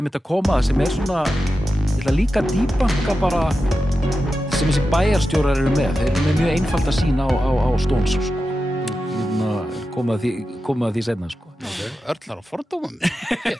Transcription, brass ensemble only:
0, 0, Header, 1, 2, 480
1, 0, Start_track
1, 0, Tempo, 408163
1, 527, Time_signature, 4, 2, 24, 8
1, 15246, End_track
2, 0, Start_track
2, 0, Title_t, "Brass ensemble"
2, 0, Program_c, 0, 61
2, 898, Note_on_c, 0, 54, 99
2, 898, Note_on_c, 0, 61, 92
2, 898, Note_on_c, 0, 66, 107
2, 1002, Note_off_c, 0, 54, 0
2, 1002, Note_off_c, 0, 61, 0
2, 1002, Note_off_c, 0, 66, 0
2, 2818, Note_on_c, 0, 54, 100
2, 2818, Note_on_c, 0, 61, 93
2, 2818, Note_on_c, 0, 66, 110
2, 2922, Note_off_c, 0, 54, 0
2, 2922, Note_off_c, 0, 61, 0
2, 2922, Note_off_c, 0, 66, 0
2, 4738, Note_on_c, 0, 54, 104
2, 4738, Note_on_c, 0, 61, 94
2, 4738, Note_on_c, 0, 66, 112
2, 4842, Note_off_c, 0, 54, 0
2, 4842, Note_off_c, 0, 61, 0
2, 4842, Note_off_c, 0, 66, 0
2, 6658, Note_on_c, 0, 54, 104
2, 6658, Note_on_c, 0, 61, 94
2, 6658, Note_on_c, 0, 66, 112
2, 6762, Note_off_c, 0, 54, 0
2, 6762, Note_off_c, 0, 61, 0
2, 6762, Note_off_c, 0, 66, 0
2, 8207, Note_on_c, 0, 54, 87
2, 8207, Note_on_c, 0, 61, 77
2, 8207, Note_on_c, 0, 66, 90
2, 8349, Note_off_c, 0, 54, 0
2, 8349, Note_off_c, 0, 61, 0
2, 8349, Note_off_c, 0, 66, 0
2, 8578, Note_on_c, 0, 54, 96
2, 8579, Note_on_c, 0, 61, 94
2, 8579, Note_on_c, 0, 66, 112
2, 12940, Note_off_c, 0, 54, 0
2, 12940, Note_off_c, 0, 61, 0
2, 12940, Note_off_c, 0, 66, 0
2, 15246, End_track
0, 0, End_of_file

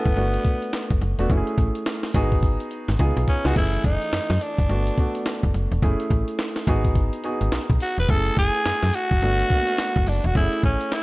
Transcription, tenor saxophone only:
0, 0, Header, 1, 2, 480
1, 0, Start_track
1, 0, Tempo, 566038
1, 1099, Time_signature, 4, 2, 24, 8
1, 9351, End_track
2, 0, Start_track
2, 0, Title_t, "Tenor saxophone"
2, 0, Program_c, 0, 66
2, 0, Note_on_c, 0, 59, 87
2, 833, Note_off_c, 0, 59, 0
2, 2789, Note_on_c, 0, 61, 85
2, 2938, Note_on_c, 0, 66, 97
2, 2950, Note_off_c, 0, 61, 0
2, 3025, Note_off_c, 0, 66, 0
2, 3032, Note_on_c, 0, 64, 92
2, 3249, Note_off_c, 0, 64, 0
2, 3269, Note_on_c, 0, 63, 97
2, 3751, Note_on_c, 0, 62, 90
2, 3764, Note_off_c, 0, 63, 0
2, 4705, Note_off_c, 0, 62, 0
2, 6635, Note_on_c, 0, 66, 99
2, 6764, Note_off_c, 0, 66, 0
2, 6781, Note_on_c, 0, 71, 98
2, 6875, Note_on_c, 0, 69, 105
2, 6887, Note_off_c, 0, 71, 0
2, 7107, Note_off_c, 0, 69, 0
2, 7113, Note_on_c, 0, 68, 121
2, 7592, Note_on_c, 0, 66, 110
2, 7605, Note_off_c, 0, 68, 0
2, 8554, Note_on_c, 0, 62, 88
2, 8567, Note_off_c, 0, 66, 0
2, 8700, Note_on_c, 0, 66, 96
2, 8713, Note_off_c, 0, 62, 0
2, 8786, Note_off_c, 0, 66, 0
2, 8792, Note_on_c, 0, 64, 91
2, 9009, Note_off_c, 0, 64, 0
2, 9034, Note_on_c, 0, 61, 90
2, 9274, Note_on_c, 0, 64, 95
2, 9287, Note_off_c, 0, 61, 0
2, 9351, Note_off_c, 0, 64, 0
2, 9351, End_track
0, 0, End_of_file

